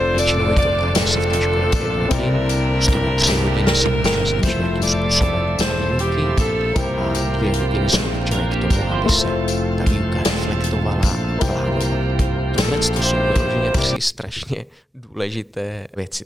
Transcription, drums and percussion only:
0.18 closed hi-hat, tambourine
0.57 kick, closed hi-hat
0.95 snare, closed hi-hat, tambourine
1.33 closed hi-hat
1.72 kick, closed hi-hat, tambourine
2.11 kick, closed hi-hat, tambourine
2.49 closed hi-hat, tambourine
2.88 kick, closed hi-hat
3.27 snare, tambourine
3.67 snare
3.86 mid tom
4.04 snare, tambourine
4.43 kick, closed hi-hat, tambourine
4.82 closed hi-hat, tambourine
5.21 kick, closed hi-hat
5.59 snare, closed hi-hat, tambourine
5.99 closed hi-hat
6.37 kick, closed hi-hat, tambourine
6.76 kick, closed hi-hat, tambourine
7.14 closed hi-hat, tambourine
7.54 closed hi-hat
7.92 snare, closed hi-hat, tambourine
8.31 closed hi-hat
8.70 kick, closed hi-hat, tambourine
9.09 kick, closed hi-hat, tambourine
9.48 closed hi-hat, tambourine
9.86 kick, closed hi-hat
10.25 snare, closed hi-hat, tambourine
10.64 closed hi-hat
11.03 kick, closed hi-hat, tambourine
11.41 kick, closed hi-hat, tambourine
11.80 closed hi-hat, tambourine
12.19 kick, closed hi-hat
12.58 snare, closed hi-hat, tambourine
12.96 closed hi-hat
13.35 kick, closed hi-hat, tambourine
13.74 kick, closed hi-hat, tambourine

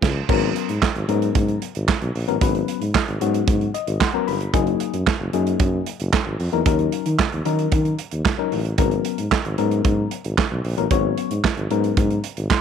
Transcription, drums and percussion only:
0.02 kick, snare, crash
0.29 kick, crash
0.56 closed hi-hat
0.69 closed hi-hat
0.82 kick, snare, clap
0.96 closed hi-hat
1.09 closed hi-hat
1.22 closed hi-hat
1.35 kick, closed hi-hat
1.48 closed hi-hat
1.62 closed hi-hat
1.75 closed hi-hat
1.88 kick, snare, clap
2.02 closed hi-hat
2.15 open hi-hat
2.28 closed hi-hat
2.41 kick, closed hi-hat
2.55 closed hi-hat
2.68 closed hi-hat
2.82 closed hi-hat
2.95 kick, snare, clap
3.08 closed hi-hat
3.21 closed hi-hat
3.34 closed hi-hat
3.48 kick, closed hi-hat
3.61 closed hi-hat
3.74 closed hi-hat
3.87 closed hi-hat
4.01 kick, snare, clap
4.28 open hi-hat
4.41 closed hi-hat
4.54 kick, closed hi-hat
4.67 closed hi-hat
4.80 closed hi-hat
4.94 closed hi-hat
5.07 kick, snare, clap
5.33 closed hi-hat
5.47 closed hi-hat
5.60 kick, closed hi-hat
5.86 closed hi-hat
6.00 closed hi-hat
6.13 kick, snare, clap
6.40 open hi-hat
6.53 closed hi-hat
6.66 kick, closed hi-hat
6.79 closed hi-hat
6.92 closed hi-hat
7.06 closed hi-hat
7.19 kick, snare, clap
7.32 closed hi-hat
7.45 closed hi-hat
7.59 closed hi-hat
7.72 kick, closed hi-hat
7.85 closed hi-hat
7.99 closed hi-hat
8.11 closed hi-hat
8.25 kick, snare, clap
8.52 open hi-hat
8.65 closed hi-hat
8.78 kick, closed hi-hat
8.91 closed hi-hat
9.05 closed hi-hat
9.18 closed hi-hat
9.32 kick, snare, clap
9.45 closed hi-hat
9.58 closed hi-hat
9.71 closed hi-hat
9.85 kick, closed hi-hat
10.11 closed hi-hat
10.24 closed hi-hat
10.38 kick, snare, clap
10.65 open hi-hat
10.78 closed hi-hat
10.91 kick, closed hi-hat
11.18 closed hi-hat
11.31 closed hi-hat
11.44 kick, snare, clap
11.57 closed hi-hat
11.71 closed hi-hat
11.84 closed hi-hat
11.97 kick, closed hi-hat
12.11 closed hi-hat
12.24 closed hi-hat
12.37 closed hi-hat
12.50 kick, snare, clap

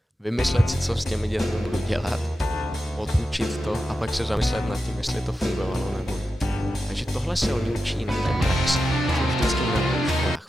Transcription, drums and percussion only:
0.39 kick, closed hi-hat
0.72 closed hi-hat
1.06 closed hi-hat
1.39 snare, closed hi-hat
1.74 closed hi-hat
2.07 closed hi-hat
2.40 kick, closed hi-hat
2.74 closed hi-hat
3.07 closed hi-hat
3.41 snare, closed hi-hat
3.75 closed hi-hat
4.08 closed hi-hat
4.41 kick, closed hi-hat
4.75 closed hi-hat
5.09 closed hi-hat
5.41 snare, closed hi-hat
5.74 closed hi-hat
6.08 closed hi-hat
6.40 kick, closed hi-hat
6.75 closed hi-hat
7.08 closed hi-hat
7.42 kick, snare, closed hi-hat
7.76 closed hi-hat
8.10 snare
8.26 floor tom
8.42 kick, crash
8.76 ride
9.09 ride
9.42 kick, snare, ride
9.75 ride
10.08 ride

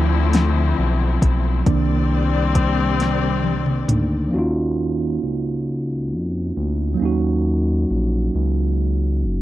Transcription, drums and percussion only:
0.33 snare, closed hi-hat
1.22 kick, closed hi-hat
1.66 kick, closed hi-hat
2.55 kick, closed hi-hat
3.00 snare, closed hi-hat
3.44 high tom
3.66 mid tom
3.88 closed hi-hat, mid tom

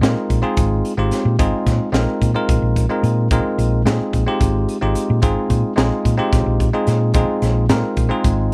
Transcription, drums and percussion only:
0.03 snare, closed hi-hat
0.30 kick, closed hi-hat
0.57 kick, closed hi-hat
0.85 closed hi-hat
1.11 snare, closed hi-hat
1.39 kick, closed hi-hat
1.66 kick, snare, closed hi-hat
1.94 snare, closed hi-hat
2.22 kick, closed hi-hat
2.49 kick, closed hi-hat
2.76 kick, closed hi-hat
3.04 closed hi-hat
3.31 kick, closed hi-hat
3.59 closed hi-hat
3.86 snare, closed hi-hat
4.13 kick, closed hi-hat
4.41 kick, closed hi-hat
4.69 closed hi-hat
4.95 closed hi-hat
5.22 kick, closed hi-hat
5.50 kick, closed hi-hat
5.78 snare, closed hi-hat
6.05 kick, closed hi-hat
6.33 kick, snare, closed hi-hat
6.60 kick, closed hi-hat
6.87 snare, closed hi-hat
7.14 kick, closed hi-hat
7.42 snare, closed hi-hat
7.69 snare, closed hi-hat
7.97 kick, closed hi-hat
8.24 kick, closed hi-hat

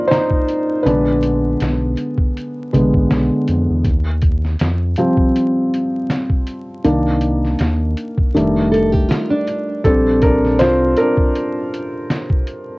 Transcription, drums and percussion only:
0.12 snare, closed hi-hat
0.31 kick
0.48 closed hi-hat
0.86 closed hi-hat
1.23 closed hi-hat
1.60 snare, closed hi-hat
1.97 closed hi-hat
2.18 kick
2.37 closed hi-hat
2.74 closed hi-hat
2.94 kick
3.11 snare, closed hi-hat
3.48 closed hi-hat
3.85 kick, closed hi-hat
4.22 kick, closed hi-hat
4.45 snare
4.59 snare, closed hi-hat
4.96 closed hi-hat
5.17 kick
5.36 closed hi-hat
5.74 closed hi-hat
6.10 snare, closed hi-hat
6.30 kick
6.47 closed hi-hat
6.84 closed hi-hat
7.21 closed hi-hat
7.45 snare
7.59 snare, closed hi-hat
7.97 closed hi-hat
8.17 kick
8.36 closed hi-hat
8.74 closed hi-hat
8.94 kick
9.11 snare, closed hi-hat
9.48 closed hi-hat
9.84 kick, closed hi-hat
10.22 kick, closed hi-hat
10.45 snare
10.59 snare, closed hi-hat
10.97 closed hi-hat
11.17 kick
11.35 closed hi-hat
11.74 closed hi-hat
12.10 snare, closed hi-hat
12.30 kick
12.47 closed hi-hat

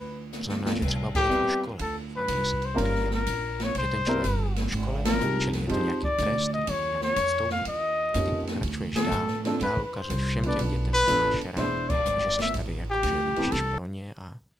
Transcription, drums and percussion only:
0.33 snare, hi-hat pedal
0.49 snare
0.66 snare
0.82 kick, crash
1.15 kick, crash
1.31 hi-hat pedal
1.79 kick, ride
2.28 kick, hi-hat pedal, ride
2.62 ride
2.77 kick, ride
2.95 snare
3.11 snare
3.26 kick, hi-hat pedal, ride
3.60 snare, ride
3.75 kick, ride
4.24 kick, hi-hat pedal, ride
4.56 snare, ride
4.72 kick, ride
5.05 snare, ride
5.21 hi-hat pedal
5.53 snare, ride
5.69 kick, ride
6.03 kick
6.18 kick, hi-hat pedal, ride
6.67 kick, ride
7.01 snare
7.16 kick, hi-hat pedal, ride
7.49 snare
7.65 kick, ride
8.14 kick, hi-hat pedal, ride
8.47 snare, ride
8.63 kick, ride
8.96 snare, ride
9.11 hi-hat pedal
9.28 snare
9.44 snare, ride
9.61 kick, ride
10.10 kick, hi-hat pedal, ride
10.43 ride
10.59 kick, ride
11.08 kick, hi-hat pedal, ride
11.41 ride
11.57 kick, snare, ride
11.90 kick, crash
12.06 hi-hat pedal
12.39 snare, ride
12.54 kick, ride
13.03 kick, hi-hat pedal, ride
13.36 ride
13.52 kick, ride

